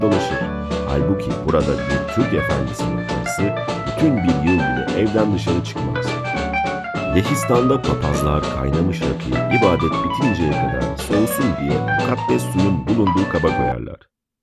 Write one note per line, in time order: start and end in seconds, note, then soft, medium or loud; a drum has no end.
0.00 0.29 E1 medium
0.00 0.10 C#5 medium
0.00 0.13 E5 medium
0.11 0.22 E3 medium
0.11 0.22 G3 medium
0.11 0.22 C#4 medium
0.11 0.22 E4 medium
0.11 0.29 G4 medium
0.11 0.23 A4 medium
0.11 0.30 B4 medium
0.11 snare medium
0.11 hi-hat pedal medium
0.29 0.41 A4 medium
0.29 0.43 C#5 medium
0.29 snare soft
0.40 0.89 D2 loud
0.40 0.61 D3 medium
0.40 0.61 F#3 medium
0.40 0.61 A3 medium
0.40 0.61 D4 medium
0.40 0.61 F#4 medium
0.40 0.61 B4 medium
0.40 1.27 B4 medium
0.40 1.28 B4 medium
0.40 brush sweep medium
0.40 kick soft
0.45 1.28 D5 medium
0.70 0.82 D3 medium
0.70 0.82 F#3 medium
0.70 0.82 A3 medium
0.70 0.82 D4 medium
0.70 0.82 F#4 medium
0.70 0.82 B4 medium
0.70 snare medium
0.70 hi-hat pedal medium
0.88 snare soft
1.00 1.48 A1 medium
1.00 1.20 D3 medium
1.00 1.20 F#3 medium
1.00 1.20 A3 medium
1.00 1.20 D4 medium
1.00 1.20 F#4 medium
1.00 1.21 B4 medium
1.00 brush sweep soft
1.00 kick soft
1.29 1.41 D3 medium
1.29 1.41 F#3 medium
1.29 1.41 A3 medium
1.29 1.41 D4 medium
1.29 1.41 F#4 medium
1.29 1.41 B4 medium
1.29 hi-hat pedal medium
1.29 high tom soft
1.48 high tom medium
1.60 2.07 D2 medium
1.60 1.80 D3 medium
1.60 1.80 F#3 medium
1.60 1.80 A3 medium
1.60 1.80 C#4 medium
1.60 1.80 F#4 medium
1.60 brush sweep soft
1.60 kick medium
1.60 snare soft
1.60 crash medium
1.78 2.06 C#5 medium
1.89 2.01 D3 medium
1.89 2.01 F#3 medium
1.89 2.01 A3 medium
1.89 2.01 C#4 medium
1.89 2.02 F#4 medium
1.89 kick soft
1.89 snare medium
1.89 hi-hat pedal medium
2.08 2.20 E5 medium
2.08 snare soft
2.19 2.67 A1 medium
2.19 2.39 D3 medium
2.19 2.39 F#3 medium
2.19 2.39 A3 medium
2.19 2.39 C#4 medium
2.19 2.39 F#4 medium
2.19 brush sweep soft
2.19 kick soft
2.19 snare soft
2.23 2.37 D5 medium
2.38 2.49 C#5 medium
2.48 2.60 D3 medium
2.48 2.60 F#3 medium
2.48 2.60 A3 medium
2.48 2.60 C#4 medium
2.48 2.60 F#4 medium
2.48 2.94 D5 medium
2.48 kick soft
2.48 snare medium
2.48 hi-hat pedal medium
2.67 snare soft
2.79 3.27 A#1 medium
2.79 2.99 D3 medium
2.79 2.99 F3 medium
2.79 2.99 A#3 medium
2.79 2.99 D4 medium
2.79 2.99 A4 medium
2.79 brush sweep medium
2.79 kick soft
2.79 snare soft
2.98 3.25 D5 medium
3.08 3.20 D3 medium
3.08 3.20 F3 medium
3.08 3.20 A#3 medium
3.08 3.20 D4 medium
3.08 3.20 A4 medium
3.08 kick soft
3.08 snare medium
3.08 hi-hat pedal medium
3.26 3.38 F5 loud
3.38 3.64 A#1 medium
3.38 3.58 D3 medium
3.38 3.58 F3 medium
3.38 3.58 A#3 medium
3.38 3.58 D4 medium
3.38 3.59 A4 medium
3.38 3.57 E5 medium
3.38 brush sweep medium
3.38 kick soft
3.38 snare soft
3.57 3.68 D5 loud
3.67 3.93 A1 medium
3.67 3.79 D3 medium
3.67 3.79 F3 medium
3.67 3.79 A#3 medium
3.67 3.79 D4 medium
3.67 3.79 A4 medium
3.67 4.17 E5 medium
3.67 kick soft
3.67 snare medium
3.67 hi-hat pedal medium
3.86 snare soft
3.97 4.46 G1 loud
3.97 4.17 D3 medium
3.97 4.17 F#3 medium
3.97 4.17 B3 medium
3.97 4.18 D4 medium
3.97 4.18 G4 medium
3.97 brush sweep medium
3.97 kick soft
3.97 snare soft
4.17 4.44 F#5 medium
4.27 4.38 D3 medium
4.27 4.38 F#3 medium
4.27 4.38 B3 medium
4.27 4.39 D4 medium
4.27 4.39 G4 medium
4.27 kick soft
4.27 snare medium
4.27 hi-hat pedal soft
4.46 4.58 A5 loud
4.46 snare soft
4.57 5.05 D2 medium
4.57 4.77 D3 medium
4.57 4.77 F#3 medium
4.57 4.78 B3 medium
4.57 4.77 D4 medium
4.57 4.78 G4 medium
4.57 4.76 G5 medium
4.57 brush sweep medium
4.57 kick soft
4.57 snare soft
4.76 4.87 F#5 medium
4.86 4.98 D3 medium
4.86 4.98 F#3 medium
4.86 4.98 B3 medium
4.86 4.98 D4 medium
4.86 4.98 G4 medium
4.86 5.33 F#5 medium
4.86 kick soft
4.86 snare medium
4.86 hi-hat pedal medium
5.05 snare soft
5.16 5.65 A1 loud
5.16 5.36 D3 medium
5.16 5.37 G3 medium
5.16 5.36 D4 medium
5.16 5.37 E4 medium
5.16 5.37 A4 medium
5.16 brush sweep medium
5.16 kick soft
5.16 snare soft
5.46 5.57 D3 medium
5.46 5.58 G3 medium
5.46 5.58 D4 medium
5.46 5.58 E4 medium
5.46 5.58 A4 medium
5.46 kick soft
5.46 snare medium
5.46 hi-hat pedal medium
5.65 snare soft
5.75 6.24 E1 medium
5.75 5.95 D3 medium
5.75 5.96 G3 medium
5.75 5.96 D4 medium
5.75 5.96 E4 medium
5.75 5.96 A4 medium
5.75 brush sweep soft
5.75 kick soft
5.75 snare soft
5.96 6.06 B4 medium
6.04 6.16 D3 medium
6.04 6.16 G3 medium
6.04 6.16 D4 medium
6.04 6.16 E4 medium
6.04 6.16 A4 medium
6.04 6.24 D5 medium
6.04 kick soft
6.04 snare medium
6.04 hi-hat pedal medium
6.24 6.36 G5 loud
6.24 snare soft
6.33 6.83 D2 medium
6.33 6.54 D3 medium
6.33 6.54 F#3 medium
6.33 6.54 A3 medium
6.33 6.54 C#4 medium
6.33 6.54 F#4 medium
6.33 6.53 F#5 loud
6.33 brush sweep medium
6.33 kick soft
6.33 snare medium
6.53 6.65 G5 loud
6.64 6.76 D3 medium
6.64 6.75 F#3 medium
6.64 6.76 A3 medium
6.64 6.76 C#4 medium
6.64 6.76 F#4 medium
6.64 6.83 F#5 medium
6.64 kick soft
6.64 snare medium
6.64 hi-hat pedal medium
6.84 6.95 F5 medium
6.94 7.20 G1 medium
6.94 7.14 D3 medium
6.94 7.14 F#3 medium
6.94 7.14 A3 medium
6.94 7.14 C#4 medium
6.94 7.14 F#4 medium
6.94 7.14 E5 medium
6.94 brush sweep medium
6.94 kick soft
6.94 snare soft
7.13 7.24 A4 medium
7.24 7.49 A1 medium
7.24 7.36 D3 medium
7.24 7.36 F#3 medium
7.24 7.36 A3 medium
7.24 7.36 C#4 medium
7.24 7.36 F#4 medium
7.24 7.43 C#5 medium
7.24 kick soft
7.24 snare medium
7.24 hi-hat pedal medium
7.43 7.54 E5 loud
7.53 7.78 B1 medium
7.53 7.73 B2 medium
7.53 7.74 F#3 medium
7.53 7.74 A3 medium
7.53 7.74 D#4 medium
7.53 7.74 F#4 medium
7.53 7.72 D#5 medium
7.53 brush sweep soft
7.53 kick soft
7.53 snare medium
7.72 7.84 F#4 medium
7.83 8.09 B1 medium
7.83 7.95 B2 medium
7.83 7.95 F#3 medium
7.83 7.95 A3 medium
7.83 7.95 D#4 medium
7.83 7.95 F#4 medium
7.83 8.02 A4 medium
7.83 kick soft
7.83 snare medium
7.83 hi-hat pedal medium
8.01 8.15 C#5 medium
8.01 snare soft
8.13 8.39 C#2 medium
8.13 8.33 B2 medium
8.13 8.33 F#3 medium
8.13 8.33 A3 medium
8.13 8.33 D#4 medium
8.13 8.34 F#4 medium
8.13 8.74 D#5 medium
8.13 brush sweep medium
8.13 kick soft
8.13 snare soft
8.41 8.68 D#2 medium
8.41 8.53 B2 medium
8.41 8.53 F#3 medium
8.41 8.54 A3 medium
8.41 8.53 D#4 medium
8.41 8.54 F#4 medium
8.41 kick soft
8.41 snare medium
8.41 hi-hat pedal medium
8.72 9.20 E2 medium
8.72 8.92 E3 medium
8.72 8.92 B3 medium
8.72 8.92 D4 medium
8.72 8.93 G4 medium
8.72 brush sweep soft
8.72 kick soft
8.72 snare soft
9.01 9.13 E3 medium
9.01 9.13 B3 medium
9.01 9.13 D4 medium
9.01 9.13 G4 medium
9.01 kick soft
9.01 snare medium
9.01 hi-hat pedal medium
9.20 snare soft
9.31 9.79 B1 loud
9.31 9.51 E3 medium
9.31 9.52 B3 medium
9.31 9.52 D4 medium
9.31 9.52 G4 medium
9.31 brush sweep medium
9.31 kick soft
9.31 snare soft
9.36 9.51 E5 medium
9.51 9.62 G5 loud
9.61 9.72 E3 medium
9.61 9.73 B3 medium
9.61 9.73 D4 medium
9.61 9.73 G4 medium
9.61 9.79 B5 loud
9.61 kick soft
9.61 snare medium
9.61 hi-hat pedal medium
9.80 9.91 D6 loud
9.80 snare soft
9.90 10.15 A1 loud
9.90 10.11 E3 medium
9.90 10.11 G3 medium
9.90 10.11 C#4 medium
9.90 10.11 E4 medium
9.90 10.11 A4 medium
9.90 10.10 C#6 loud
9.90 brush sweep medium
9.90 kick soft
9.90 snare soft
10.10 10.21 B5 loud
10.20 10.46 A1 medium
10.20 10.31 E3 medium
10.20 10.32 G3 medium
10.20 10.32 C#4 medium
10.20 10.32 E4 medium
10.20 10.32 A4 medium
10.20 kick soft
10.20 snare medium
10.20 hi-hat pedal medium
10.25 10.40 A5 medium
10.39 10.54 G#5 loud
10.39 snare soft
10.49 10.76 B1 medium
10.49 10.69 E3 medium
10.49 10.69 G3 medium
10.49 10.70 C#4 medium
10.49 10.70 E4 medium
10.49 10.70 A4 medium
10.49 brush sweep soft
10.49 kick soft
10.49 snare medium
10.54 10.70 G5 medium
10.69 10.76 C#5 loud
10.80 11.06 C#2 medium
10.80 10.91 E3 medium
10.80 10.91 G3 medium
10.80 10.91 C#4 medium
10.80 10.91 E4 medium
10.80 10.91 A4 medium
10.80 hi-hat pedal medium
10.98 snare medium
11.09 11.58 D2 loud
11.09 11.29 D3 medium
11.09 11.29 F#3 medium
11.09 11.30 B3 medium
11.09 11.30 F#4 medium
11.09 11.30 B4 medium
11.09 11.29 D5 medium
11.09 brush sweep medium
11.09 kick medium
11.09 snare medium
11.09 crash medium
11.31 11.41 C#5 medium
11.38 11.50 D3 medium
11.38 11.50 F#3 medium
11.38 11.50 B3 medium
11.38 11.50 F#4 medium
11.38 11.51 B4 medium
11.38 kick soft
11.38 snare medium
11.38 hi-hat pedal medium
11.43 11.58 E5 medium
11.58 11.70 F5 medium
11.69 12.17 A1 loud
11.69 11.89 D3 medium
11.69 11.89 F#3 medium
11.69 11.89 B3 medium
11.69 11.89 F#4 medium
11.69 11.90 B4 medium
11.69 11.87 F#5 medium
11.69 brush sweep medium
11.69 kick soft
11.69 snare soft
11.88 11.99 G5 loud
11.97 12.09 D3 medium
11.97 12.09 F#3 medium
11.97 12.10 B3 medium
11.97 12.10 F#4 medium
11.97 12.10 B4 medium
11.97 12.18 A5 loud
11.97 kick soft
11.97 snare medium
11.97 hi-hat pedal medium
12.17 12.29 A#5 loud
12.17 snare soft
12.28 12.76 B1 medium
12.28 12.48 B2 medium
12.28 12.48 F#3 medium
12.28 12.48 A3 medium
12.28 12.48 D4 medium
12.28 12.48 F#4 medium
12.28 12.74 A5 loud
12.28 brush sweep medium
12.28 kick soft
12.28 snare medium
12.57 12.69 B2 medium
12.57 12.69 F#3 medium
12.57 12.69 A3 medium
12.57 12.69 D4 medium
12.57 12.69 F#4 medium
12.57 kick soft
12.57 snare medium
12.57 hi-hat pedal medium
12.87 13.35 F#2 medium
12.87 13.07 B2 medium
12.87 13.07 F#3 medium
12.87 13.07 A3 medium
12.87 13.07 D4 medium
12.87 13.07 F#4 medium
12.87 brush sweep medium
12.87 kick soft
12.87 snare soft
13.07 13.18 B5 loud
13.16 13.27 B2 medium
13.16 13.28 F#3 medium
13.16 13.28 A3 medium
13.16 13.28 D4 medium
13.16 13.28 F#4 medium
13.16 kick soft
13.16 snare medium
13.16 hi-hat pedal medium
13.20 13.47 A5 medium
13.35 snare soft
13.46 13.72 G1 loud
13.46 13.66 D3 medium
13.46 13.66 F#3 medium
13.46 13.67 B3 medium
13.46 13.67 D4 medium
13.46 13.67 G4 medium
13.46 13.72 G5 loud
13.46 brush sweep medium
13.46 kick soft
13.46 snare soft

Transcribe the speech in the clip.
dolaşır. Halbuki burada bir Türk efendisinin karısı bütün bir yıl bile evden dışarı çıkmaz. Lehistan'da papazlar kaynamış rakıyı ibadet bitinceye kadar soğusun diye mukaddes suyun bulunduğu kaba koyarlar.